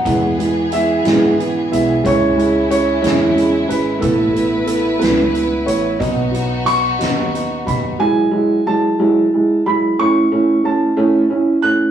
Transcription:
<<
  \new Staff \with { instrumentName = "Grand piano" } { \time 6/8 \key e \major \tempo 4. = 60 fis''4 e''4. e''8 | cis''4 cis''4. b'8 | a'4 a'8 b'4 cis''8 | dis''4 cis'''4. b''8 |
gis''4 a''4. b''8 | cis'''4 a''4 r8 fis'''8 | }
  \new Staff \with { instrumentName = "String section" } { \time 6/8 \key e \major <e b gis'>2. | <cis gis e'>2. | <a e' b'>2. | <b dis' fis'>2. |
r2. | r2. | }
  \new Staff \with { instrumentName = "Upright piano" } { \time 6/8 \key e \major <gis b e'>8 <gis b e'>8 <gis b e'>8 <gis b e'>8 <b e'>8 <gis b e'>8 | <gis cis' e'>8 <gis cis' e'>8 <gis cis' e'>8 <gis cis' e'>8 <gis cis' e'>8 <gis cis' e'>8 | <a b e'>8 <a b e'>8 <a b e'>8 <a b e'>8 <b e'>8 <a b e'>8 | <fis b dis'>8 <fis b dis'>8 <fis b dis'>8 <fis b dis'>8 <b dis'>8 <fis b dis'>8 |
<fis gis e'>8 <fis gis e'>8 <fis gis e'>8 <fis gis e'>8 <gis e'>8 <fis gis e'>8 | <a cis' e'>8 <a cis' e'>8 <a cis' e'>8 <a cis' e'>8 <cis' e'>8 <a cis' e'>8 | }
  \new Staff \with { instrumentName = "Fretless electric bass" } { \clef bass \time 6/8 \key e \major e,4. gis,4 b,,8 | cis,4. e,4 gis,,8 | a,,4. cis,4 a,,8 | b,,4. dis,4 dis,8 |
r2. | r2. | }
  \new DrumStaff \with { instrumentName = "Drums" } \drummode { \time 6/8 <hh bd>8 hh8 hh8 <hh sn>8 hh8 hh8 | <hh bd>8 hh8 hh8 <hh sn>8 hh8 hh8 | <hh bd>8 hh8 hh8 <hh sn>8 hh8 hh8 | <hh bd>8 hh8 hh8 <hh sn>8 hh8 <hh bd>8 |
r4. r4. | r4. r4. | }
>>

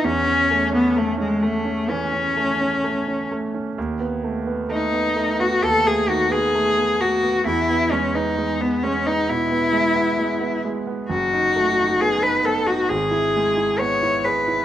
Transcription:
<<
  \new Staff \with { instrumentName = "Cello" } { \time 4/4 \key e \major \tempo 4 = 66 cis'8. b16 a16 gis16 a8 cis'4. r8 | r4 dis'8. fis'16 a'16 gis'16 fis'16 gis'8. fis'8 | e'8 cis'16 dis'8 b16 cis'16 dis'16 e'4. r8 | fis'4 gis'16 b'16 a'16 fis'16 gis'4 cis''8 b'8 | }
  \new Staff \with { instrumentName = "Grand piano" } { \time 4/4 \key e \major e,16 cis'16 a16 cis'16 a16 cis'16 a16 cis'16 e16 cis'16 a16 cis'16 a16 cis'16 a16 cis'16 | dis,16 b16 a16 b16 a16 b16 a16 b16 dis,16 a16 dis16 b16 a16 b16 a16 b16 | e,16 b16 gis16 b16 gis16 b16 gis16 b16 b,16 b16 gis16 b16 gis16 b16 gis16 b16 | fis,,16 dis'16 a16 dis'16 b16 dis'16 b16 dis'16 gis,,16 e'16 gis16 e'16 b16 e'16 gis'16 e'16 | }
>>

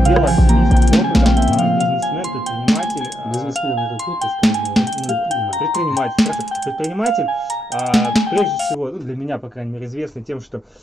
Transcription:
<<
  \new Staff \with { instrumentName = "Synth bell" } { \time 4/4 \key bes \dorian \tempo 4 = 137 f''8 aes''8 bes''8 g''8. aes''8 g''16 g''8 f''8 | f''8 aes''8 c'''8 g''8. aes''8 aes''4~ aes''16 | f''8 aes''8 c'''8 g''8. aes''8 g''16 g''8 f''8 | g''8 bes''8 c'''8 g''8. aes''8 g''4~ g''16 |
f''8 aes''8 bes''8 g''8. aes''8 g''16 g''8 f''8 | }
  \new Staff \with { instrumentName = "Soft synth lead" } { \time 4/4 \key bes \dorian g''2~ g''8 f''8 e''8 f''8 | r1 | r1 | r1 |
r1 | }
  \new Staff \with { instrumentName = "Ambient pad" } { \time 4/4 \key bes \dorian <des bes f' c''>1 | r1 | r1 | r1 |
r1 | }
  \new Staff \with { instrumentName = "Synth keys" } { \time 4/4 \key bes \dorian des8 f8 bes4 des'8 c'8 bes8 f8 | r1 | r1 | r1 |
r1 | }
  \new Staff \with { instrumentName = "808-style bass" } { \clef bass \time 4/4 \key bes \dorian bes,,8. bes,,8. bes,,8 r8 bes,,8. bes,16 r8 | r1 | r1 | r1 |
r1 | }
  \new DrumStaff \with { instrumentName = "Drums" } \drummode { \time 4/4 hh16 ss16 hho8 hh8 hh32 hh32 hh32 hh32 <hh sn>8 <hh sn>16 <hh sn>16 hh32 hh32 hh32 hh32 hh8 | hh8 hh8 hh8 hh8 \tuplet 3/2 { <hh sn>16 hh16 hh16 hh16 hh16 hh16 } hh8 hh8 | hh4 hh8 hh8 <hh sn>16 hh16 hh16 sn16 hh32 hh32 hh32 hh32 hh8 | hh8 hh8 hh8 hh8 \tuplet 3/2 { <hh sn>16 hh16 hh16 hh16 hh16 hh16 } hh8 hh8 |
hh4 \tuplet 3/2 { hh16 r16 r16 hh16 hh16 hh16 } <hh sn>16 hh16 <hh sn>8 hh8 hho8 | }
>>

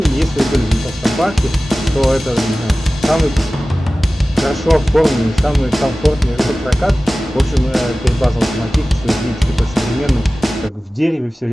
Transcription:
\new DrumStaff \with { instrumentName = "Drums" } \drummode { \time 4/4 \tempo 4 = 179 <cymc bd>8 <cymc bd>8 <cymc sn>8 <cymc bd>8 <cymc bd>8 cymc8 <cymc sn>8 cymc8 | <cymc bd>8 <cymc bd>8 <cymc sn>8 <cymc bd>8 <cymc bd>8 cymc8 <cymc sn>8 cymc8 | <cymc bd>8 <cymc bd>8 <cymc sn>8 <cymc bd>8 <bd sn>8 tommh8 toml8 tomfh8 | <cymc bd>8 bd8 <cymc sn>4 <cymc bd>8 bd8 <cymc sn>4 |
<cymc bd>8 bd8 <cymc sn>4 <cymc bd>8 bd8 <cymc sn>4 | <cymc bd>8 bd8 <cymc sn>4 <cymc bd>8 bd8 <cymc sn>4 | <cymc bd>8 bd8 <cymc sn>4 <cymc bd>8 bd8 <cymc sn>4 | <cymc bd>8 bd8 <cymc sn>4 <cymc bd>8 bd8 <cymc sn>4 | }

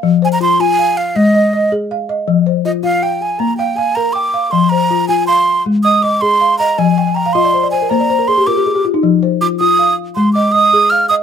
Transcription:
<<
  \new Staff \with { instrumentName = "Flute" } { \time 12/8 \key f \dorian \tempo 4. = 107 r8 aes''16 bes''16 c'''8 aes''4 f''8 ees''4. r4. | r4 ees''8 f''8 g''8 aes''8 bes''8 g''8 aes''8 bes''8 d'''4 | c'''8 bes''4 aes''8 c'''4 r8 ees'''8 d'''8 c'''4 bes''8 | aes''4 bes''8 c'''4 aes''8 bes''4 c'''8 d'''4 r8 |
r4 d'''8 ees'''4 r8 c'''8 d'''8 ees'''4 f'''8 ees'''8 | }
  \new Staff \with { instrumentName = "Balafon" } { \time 12/8 \key f \dorian << { <f'' g''>8 c''8 f'4 f''4. ees''8 ees''4 f''8 ees''8~ | ees''8 c''8 f'4 f''4. f''8 f''4 g''8 f''8~ | f''8 c''8 f'4 f''4. ees''8 ees''4 f''8 ees''8~ | ees''8 g''16 aes''16 g''16 f''16 ees''16 d''16 c''16 d''16 c''16 bes'16 c''16 d''16 c''16 bes'16 aes'16 g'16 f'16 g'16 aes'16 g'16 f'16 ees'16~ |
ees'16 r16 c''8 f'4 f''4. ees''8 ees''4 f''8 ees''8 | } \\ { f4 r8 f'4 r8 aes4 r8 aes'4 r8 | f4 r8 f'4 r8 bes4 r8 bes'4 r8 | f4 r8 f'4 r8 aes4 r8 aes'4 r8 | f4 r8 f'4 r8 bes4 r8 bes'4 r8 |
f4 r8 f'4 r8 aes4 r8 aes'4 r8 | } >> }
>>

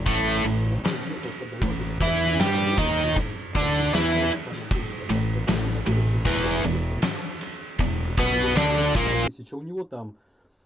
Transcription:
<<
  \new Staff \with { instrumentName = "Overdriven electric guitar" } { \clef bass \time 4/4 \key a \major \tempo 4 = 78 <a, a>8 a,8 r4 a,8 <e e'>8 <g g'>8 <dis dis'>8 | r8 <d d'>8 <e e'>8 r4 a,8 a,8 a,8 | <e, e>8 e,8 r4 e,8 <b, b>8 <d d'>8 <ais, ais>8 | }
  \new Staff \with { instrumentName = "Fingered electric bass" } { \clef bass \time 4/4 \key a \major a,,8 a,,8 r4 a,,8 e,8 g,8 dis,8 | r8 d,8 e,8 r4 a,,8 a,,8 a,,8 | e,,8 e,,8 r4 e,,8 b,,8 d,8 ais,,8 | }
  \new DrumStaff \with { instrumentName = "Drums" } \drummode { \time 4/4 <bd cymr>8 cymr8 <cymr sn>8 cymr8 <bd cymr>8 <bd cymr>8 <cymr sn>8 <bd cymr>8 | <bd cymr>8 <bd cymr>8 <cymr sn>8 cymr16 sn16 <bd cymr>8 cymr8 <cymr sn>8 cymr8 | <bd cymr>8 cymr8 <cymr sn>8 cymr8 <bd cymr>8 <bd cymr>8 <cymr sn>8 <bd cymr>8 | }
>>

